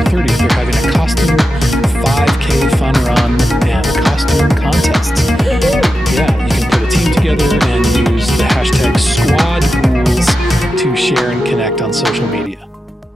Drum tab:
HH |x-oxx-oxx-oxx-ox|x-oxx-oxx-oxx-ox|x-oxx-oxx-oxx-ox|x-oxx-oxx-oxx-ox|
CP |----x-------x---|----x-----x-x---|----x-------x---|----x-------x---|
T2 |--------------o-|--------------o-|--------------o-|--------------o-|
BD |o---o---o---o---|o---o---o-o-o---|o---o---o---o---|o---o---o-o-o---|

HH |x-oxx-oxx-oxx-ox|x-oxx-oxx-oxx-ox|----------------|
CP |----x-------x---|----x-------x---|----x-------x---|
T2 |--------------o-|---o------o---o-|----------------|
BD |o---o---o---o---|o---o---o-o-o---|----------------|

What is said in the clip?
30th. They're having a costumed 5K fun run and costume contest. Yeah, you can put a team together and use the hashtag squad ghouls to share and connect on social media.